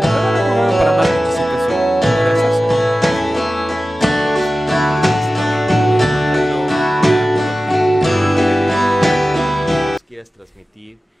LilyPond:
<<
  \new Staff \with { instrumentName = "Twelve-string acoustic guitar" } { \time 6/8 \key d \major \tempo 4. = 60 r2. | r2. | d'4 e'8 fis'8 d'8 fis'8 | d'4 e'8 fis'8 d'8 fis'8 |
d'4 e'8 g'8 e'8 g'8 | }
  \new Staff \with { instrumentName = "Steel-string acoustic guitar" } { \time 6/8 \key d \major <a, e a cis' e'>8 <a cis' e'>8 <e a cis' e'>8 <a, e a cis' e'>8 <e a cis' e'>8 <a cis' e'>8 | <a, e a cis' e'>8 <a cis' e'>8 <e a cis' e'>8 <a, e a cis' e'>8 <e a cis' e'>8 <a cis' e'>8 | <d a d' fis'>8 <a d' fis'>8 <d a d' fis'>8 <d a d' fis'>8 <d a d' fis'>8 <a d' fis'>8 | <d a d' fis'>8 <a d' fis'>8 <d a d' fis'>8 <d a d' fis'>8 <d a d' fis'>8 <a d' fis'>8 |
<g, d e g b e'>8 <e g b e'>8 <e g b e'>8 <g, d e g b e'>8 <e g b e'>8 <e g b e'>8 | }
  \new Staff \with { instrumentName = "Bassoon" } { \clef bass \time 6/8 \key d \major a8 g8 fis8 e8 e8 fis8 | e2 r4 | r2. | r2. |
r2. | }
  \new Staff \with { instrumentName = "Upright bass" } { \clef bass \time 6/8 \key d \major a,,4. e,4. | a,,4. e,4. | d,4. a,,4 a,,8 | d,4. a,,4 gis,,8 |
g,,4. d,4 d,8 | }
  \new DrumStaff \with { instrumentName = "Drums" } \drummode { \time 6/8 <hh bd>8 hh8 hh8 <hh sn>8 hh8 hh8 | <hh bd>8 hh8 <hh bd>8 <hh sn>8 hh8 hh8 | <bd cymr>8 cymr8 cymr8 <cymr sn>8 cymr8 cymr8 | <bd cymr>8 cymr8 cymr8 <cymr sn>8 cymr8 cymr8 |
<bd cymr>8 cymr8 cymr8 <cymr sn>8 cymr8 cymr8 | }
>>